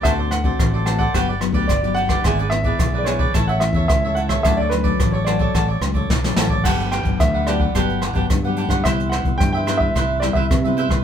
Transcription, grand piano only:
0.03 0.10 E5 medium
0.31 0.88 F#5 medium
0.86 0.99 A5 medium
0.98 1.64 F#5 medium
1.68 1.94 D5 medium
1.94 2.47 F#5 loud
2.50 2.96 E5 medium
2.99 3.06 D5 medium
3.04 3.44 C#5 medium
3.47 3.61 F#5 medium
3.60 3.87 E5 medium
3.88 4.17 E5 medium
4.15 4.21 F#5 medium
4.43 4.57 E5 medium
4.57 4.71 D5 medium
4.70 5.13 B4 medium
5.12 5.17 C#5 medium
5.25 6.05 D5 medium
6.64 6.93 F#5 medium
6.91 7.20 G5 medium
7.20 7.48 E5 medium
7.47 7.98 D5 medium
8.84 8.90 E5 medium
9.09 9.37 F#5 medium
9.38 9.51 G5 loud
9.53 9.82 G5 medium
9.78 10.18 E5 medium
10.20 10.25 D5 medium
10.33 10.74 E5 medium

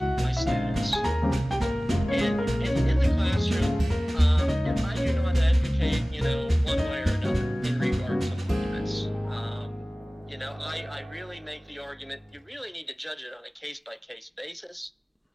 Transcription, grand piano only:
0.00 0.17 F#4 medium
0.00 0.15 F#5 medium
0.37 0.43 E4 medium
0.37 0.41 E5 medium
0.47 0.89 C#3 medium
0.47 0.90 G#3 medium
0.47 0.90 C4 medium
0.47 0.90 D#4 medium
0.47 0.91 F4 medium
0.47 0.90 F5 medium
0.93 1.04 G#4 medium
0.93 1.04 G#5 medium
1.04 1.32 A#4 medium
1.04 1.31 A#5 medium
1.22 1.32 C#3 medium
1.22 1.32 G3 medium
1.22 1.32 C4 medium
1.22 1.32 G4 medium
1.51 1.57 G4 medium
1.51 1.56 G5 medium
1.61 1.89 A#3 medium
1.61 1.88 A#4 medium
1.90 2.33 C3 medium
1.90 2.21 G#3 medium
1.90 2.33 A#3 medium
1.90 2.33 F4 medium
2.08 2.19 C#4 medium
2.08 2.18 C#5 medium
2.21 2.37 G#3 medium
2.21 2.38 G#4 medium
2.38 2.64 A#3 medium
2.38 2.67 A#4 medium
2.66 2.93 C#4 medium
2.66 2.92 C#5 medium
2.75 2.91 C3 medium
2.75 2.91 F#3 medium
2.75 2.92 A#3 medium
2.75 2.92 D#4 medium
2.96 3.02 C#4 medium
2.96 3.00 C#5 medium
3.06 3.22 D#4 medium
3.06 3.23 D#5 medium
3.25 3.34 C4 medium
3.25 3.34 C5 medium
3.36 3.78 G#3 soft
3.36 3.78 G#4 medium
3.60 3.77 C#3 medium
3.60 3.77 F3 medium
3.60 3.77 A3 medium
3.60 3.78 F4 medium
3.90 4.34 A#3 medium
3.90 4.38 A#4 medium
4.39 4.44 C#4 medium
4.39 4.43 C#5 medium
4.48 4.75 D#4 medium
4.48 4.75 D#5 medium
4.65 4.75 C#3 medium
4.65 4.75 G#3 medium
4.65 4.76 A#3 medium
4.65 4.76 F4 medium
4.97 5.02 C#4 medium
4.97 5.01 C#5 medium
5.08 5.89 C4 medium
5.08 5.89 C5 medium
5.81 5.90 C#3 medium
5.81 5.91 G3 medium
5.81 5.91 A#3 soft
5.81 5.91 D#4 medium
6.21 6.49 A#3 medium
6.21 6.47 A#4 medium
6.68 6.74 C#4 medium
6.68 6.72 C#5 medium
6.78 7.22 D#4 medium
6.78 7.25 D#5 medium
7.23 7.61 C#3 medium
7.23 7.61 G3 medium
7.23 7.61 B3 medium
7.23 8.18 C#4 medium
7.23 7.62 F#4 medium
7.23 8.17 C#5 medium
7.80 7.90 C#3 medium
7.80 7.90 G3 medium
7.80 7.91 B3 medium
7.80 7.91 F#4 medium
8.08 8.19 C#3 medium
8.08 8.19 G3 medium
8.08 8.19 B3 medium
8.08 8.19 F#4 medium
8.48 12.28 G#2 medium
8.48 12.29 F3 medium
8.48 12.29 A#3 medium
8.48 12.30 C4 medium
8.48 12.25 G#4 medium
8.79 12.26 D#4 soft
8.87 12.29 G4 soft
8.95 12.34 A#4 soft
9.03 12.38 D#5 soft
9.14 12.43 G5 soft
9.25 12.48 A#5 soft
9.36 12.54 D#6 soft

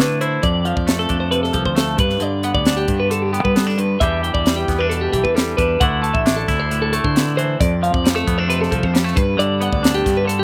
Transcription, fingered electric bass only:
0.00 0.37 D3 medium
0.43 0.73 F2 medium
0.77 1.07 F2 medium
1.10 1.50 F2 medium
1.54 1.64 C2 medium
1.65 1.96 D2 medium
1.98 2.19 G2 medium
2.21 2.51 G2 medium
2.54 2.85 D2 medium
2.88 3.38 G2 medium
3.45 3.95 G3 medium
4.01 4.31 E2 loud
4.34 4.64 E2 medium
4.68 5.08 E2 medium
5.14 5.23 B1 medium
5.24 5.54 E2 medium
5.58 5.78 E2 medium
5.81 6.11 D2 medium
6.14 6.44 A1 medium
6.49 6.98 D2 medium
7.04 7.54 D3 medium
7.61 7.90 F2 medium
7.94 8.23 F2 medium
8.27 8.67 F2 medium
8.72 8.81 C2 medium
8.84 9.13 F2 medium
9.17 9.36 G2 medium
9.39 9.68 G2 medium
9.72 10.02 D2 medium
10.06 10.43 G2 medium

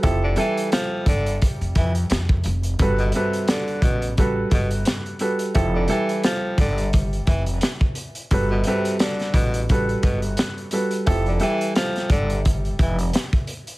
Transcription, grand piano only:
0.02 0.35 F3 medium
0.02 0.35 E4 medium
0.02 0.35 G4 medium
0.02 0.36 A4 loud
0.36 2.30 G3 loud
0.36 2.30 E4 medium
0.36 2.30 G4 medium
0.36 2.30 A4 loud
2.81 3.12 G3 medium
2.81 3.12 F#4 medium
2.81 3.12 A4 medium
2.81 3.13 B4 loud
3.15 4.11 G3 medium
3.15 4.11 F#4 medium
3.15 4.11 A4 medium
3.15 4.11 B4 loud
4.18 5.14 G3 medium
4.18 5.14 F#4 medium
4.18 5.14 A4 medium
4.18 5.15 B4 loud
5.20 5.53 G3 medium
5.20 5.53 F#4 medium
5.20 5.53 A4 medium
5.20 5.53 B4 medium
5.54 5.87 F3 medium
5.54 5.87 E4 loud
5.54 5.87 G4 medium
5.54 5.87 A4 loud
5.88 7.82 G3 medium
5.88 7.82 E4 medium
5.88 7.82 G4 medium
5.88 7.82 A4 loud
8.33 8.64 G3 medium
8.33 8.64 F#4 medium
8.33 8.64 A4 medium
8.33 8.64 B4 loud
8.67 9.62 G3 loud
8.67 9.63 F#4 medium
8.67 9.63 A4 medium
8.67 9.63 B4 loud
9.70 10.66 G3 medium
9.70 10.66 F#4 medium
9.70 10.66 A4 medium
9.70 10.67 B4 loud
10.72 11.05 G3 medium
10.72 11.05 F#4 medium
10.72 11.05 A4 medium
10.72 11.05 B4 medium
11.06 11.39 F3 medium
11.06 11.39 E4 medium
11.06 11.39 G4 medium
11.06 11.39 A4 loud
11.40 13.33 G3 loud
11.40 13.33 E4 medium
11.40 13.34 G4 medium
11.40 13.34 A4 loud

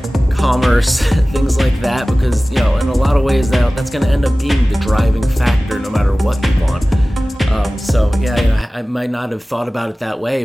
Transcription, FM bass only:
0.28 0.36 C2 loud
0.39 0.49 C2 medium
0.63 0.89 G1 loud
0.87 0.97 D#2 medium
1.01 1.08 G1 loud
1.36 1.45 G1 medium
1.49 1.57 C2 loud
1.73 1.81 G1 medium
2.22 2.29 C2 loud
2.32 2.42 C2 loud
2.57 2.82 G1 loud
2.81 2.90 D#2 medium
2.94 3.02 G1 loud
3.29 3.39 C2 medium
3.43 3.50 C2 loud
4.15 4.23 C2 loud
4.26 4.36 C2 medium
4.50 4.76 G1 medium
4.74 4.84 D#2 medium
4.88 4.96 G1 loud
5.23 5.32 G1 medium
5.36 5.44 C2 medium
5.61 5.68 G1 medium
6.09 6.16 C2 loud
6.20 6.29 C2 medium
6.44 6.69 G1 loud
6.68 6.78 D#2 medium
6.81 6.89 G1 loud
7.06 7.22 G1 medium
7.54 7.62 A#1 medium
8.02 8.10 C2 loud
8.13 8.23 C2 medium
8.37 8.61 G1 loud

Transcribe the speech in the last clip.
commerce, things like that, because, you know, in a lot of ways that that's going to end up being the driving factor no matter what you want. Um, so yeah, you know, I, I, might not have thought about it that way,